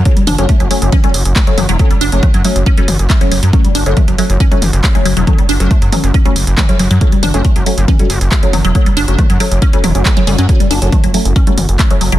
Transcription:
<<
  \new Staff \with { instrumentName = "Synth stab" } { \time 4/4 \key fis \phrygian \tempo 4 = 138 <fis a cis'>16 r8 <fis a cis'>16 r8 <fis a cis'>16 r8 <fis a cis'>16 r8. <fis a cis'>16 r8 | <fis a cis'>16 r8 <fis a cis'>16 r8 <fis a cis'>16 r8 <fis a cis'>16 r8. <fis a cis'>16 r8 | <fis a cis'>16 r8 <fis a cis'>16 r8 <fis a cis'>16 r8 <fis a cis'>16 r8. <fis a cis'>16 r8 | <fis a cis'>16 r8 <fis a cis'>16 r8 <fis a cis'>16 r8 <fis a cis'>16 r8. <fis a cis'>16 r8 |
<fis a cis'>16 r8 <fis a cis'>16 r8 <fis a cis'>16 r8 <fis a cis'>16 r8. <fis a cis'>16 r8 | <fis a cis'>16 r8 <fis a cis'>16 r8 <fis a cis'>16 r8 <fis a cis'>16 r16 <fis a cis'>16 r16 <fis a cis'>16 <fis a cis'>16 r16 | <fis a cis'>16 r8 <fis a cis'>16 r8 <fis a cis'>16 r8 <fis a cis'>16 r8. <fis a cis'>16 r8 | }
  \new Staff \with { instrumentName = "Synth arpeggio sound" } { \clef bass \time 4/4 \key fis \phrygian fis16 g16 d'16 r16 a16 fis16 fis16 r16 cis'16 g16 r8 a16 fis16 fis16 fis16 | fis16 g16 d'16 r16 a16 fis16 fis16 r16 cis'16 g16 r8 a16 fis16 fis16 fis16 | fis16 g16 d'16 r16 a16 fis16 fis16 r16 cis'16 g16 r8 a16 fis16 fis16 fis16 | fis16 g16 d'16 r16 a16 fis16 fis16 r16 cis'16 g16 r8 a16 fis16 fis16 fis16 |
fis16 g16 d'16 r16 a16 fis16 fis16 r16 cis'16 g16 r8 a16 fis16 fis16 fis16 | fis16 g16 d'16 r16 a16 fis16 fis16 r16 cis'16 g16 fis16 r16 a16 fis16 g16 cis'16 | fis16 g16 d'16 r16 a16 fis16 fis16 r16 cis'16 g16 r8 a16 fis16 fis16 fis16 | }
  \new Staff \with { instrumentName = "Analog synth bass" } { \clef bass \time 4/4 \key fis \phrygian r8 fis,,16 fis,,16 r16 fis,,16 r16 fis,,16 r8 fis,,16 fis,,16 r8 fis,,16 e,,16 | r8 fis,,16 fis,,16 r16 fis,16 r16 fis,,16 r8 fis,,16 fis,,16 r8 fis,,16 fis,16 | r8 fis,,16 fis,,16 r16 fis,,16 r16 fis,,16 r8 fis,,16 fis,,16 r8 fis,,16 e,,16 | r8 fis,,16 fis,,16 r16 fis,16 r16 fis,,16 r8 fis,,16 fis,,16 r8 fis,,16 fis,16 |
r8 fis,,16 fis,,16 r16 fis,,16 r16 fis,,16 r8 fis,,16 fis,,16 r8 fis,,16 e,,16 | r8 fis,,16 fis,,16 r16 fis,16 r16 fis,,16 r8 e,,16 fis,,16 r8 fis,,16 fis,16 | r8 fis,,16 fis,,16 r16 fis,,16 r16 fis,,16 r8 fis,,16 fis,,16 r8 fis,,16 e,,16 | }
  \new DrumStaff \with { instrumentName = "Drums" } \drummode { \time 4/4 <hh bd>16 hh16 <hho toml>16 hh16 <hh bd>16 hh16 hho16 hh16 <hh bd toml>16 hh16 hho16 hh16 <hc hh bd>16 hh16 <hho toml>16 hh16 | <hh bd>16 hh16 hho16 hh16 <hh bd toml>16 hh16 hho16 hh16 <hh bd>16 hh16 <hho toml>16 hh16 <hc hh bd>16 hh16 hho16 hh16 | <hh bd>16 hh16 hho16 hh16 <hh bd toml>16 hh16 hho16 hh16 <hh bd>16 hh16 <hho toml>16 hh16 <hc hh bd>16 hh16 hho16 hh16 | <hh bd toml>16 hh16 hho16 hh16 <hh bd>16 hh16 <hho toml>16 hh16 <hh bd>16 hh16 hho16 hh16 <hc hh bd toml>16 hh16 hho16 hh16 |
<hh bd>16 hh16 <hho toml>16 hh16 <hh bd>16 hh16 hho16 hh16 <hh bd toml>16 hh16 hho16 hh16 <hc hh bd>16 hh16 <hho toml>16 hh16 | <hh bd>16 hh16 hho16 hh16 <hh bd toml>16 hh16 hho16 hh16 <hh bd>16 hh16 <hho toml>16 hh16 <hc hh bd>16 hh16 hho16 hh16 | <hh bd>16 hh16 hho16 hh16 <hh bd toml>16 hh16 hho16 hh16 <hh bd>16 hh16 <hho toml>16 hh16 <hc hh bd>16 hh16 hho16 hh16 | }
>>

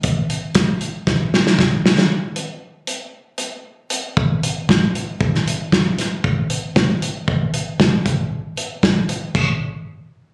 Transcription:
\new DrumStaff \with { instrumentName = "Drums" } \drummode { \time 4/4 \tempo 4 = 116 <hh bd>8 hh8 <hh bd sn>8 hh8 <bd sn>8 sn16 sn16 <bd sn>8 sn16 sn16 | r8 hh8 r8 hh8 r8 hh8 r8 hh8 | bd8 hh8 <bd sn>8 hh8 bd16 sn16 hh8 <bd sn>8 <hh sn>8 | bd8 hh8 <bd sn>8 hh8 bd8 hh8 <bd sn>8 <hh bd>8 |
r8 hh8 <bd sn>8 hh8 <cymc bd>4 r4 | }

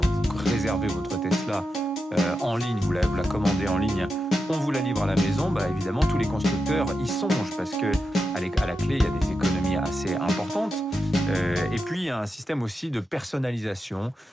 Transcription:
<<
  \new Staff \with { instrumentName = "Tine electric piano" } { \time 7/4 \key des \major \tempo 4 = 141 f'8 ees'8 des'8 des'8 f'8 des'8 ees'8 ees'8 des'8 ees'8 des'8 f'8 ges'8 f'8 | f'8 ees'8 des'8 des'8 f'8 des'8 ees'8 ees'8 des'8 ees'8 des'8 f'8 ges'8 f'8 | f'8 ees'8 des'8 des'8 f'8 des'8 ees'8 ees'8 des'8 ees'8 des'8 f'8 ges'8 f'8 | f'8 ees'8 des'8 des'8 f'8 des'8 ees'8 ees'8 des'8 ees'8 des'8 f'8 ges'8 f'8 | }
  \new Staff \with { instrumentName = "Fretless electric bass" } { \clef bass \time 7/4 \key des \major aes,,8 des,2 r1 aes,,16 r16 | des,8 des,2 r2 aes,,2 r8 | aes,,8 des,2 r1 aes,,16 r16 | des,8 des,2 r2 aes,,2 r8 | }
  \new DrumStaff \with { instrumentName = "Drums" } \drummode { \time 7/4 <hh bd>8 <hh bd>8 <hh sn>8 hh8 hh8 hh8 <hh sn>8 hh8 hh8 hh8 <hh sn>8 hh8 hh8 hh8 | <hh bd>8 <hh bd>8 <hh sn>8 hh8 hh8 hh8 <hh sn>8 hh8 hh8 hh8 <hh sn>8 hh8 hh8 hh8 | <hh bd>8 hh8 <hh sn>8 hh8 hh8 <hh sn>8 <hh sn>8 hh8 hh8 <hh bd>8 <hh sn>8 hh8 <hh bd>8 hh8 | <hh bd>8 <hh bd>8 <hh sn>8 hh8 hh8 hh8 <hh sn>8 hh8 hh8 <hh sn>8 <hh sn>8 hh8 hh8 hh8 | }
>>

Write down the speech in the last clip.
Vous réservez votre Tesla en ligne, vous la, vous la commandez en ligne on vous la livre à la maison, bah évidemment tous les constructeurs y songent parce que à la clé il y a des économies assez importantes euh, et puis il y a un système aussi de personnalisation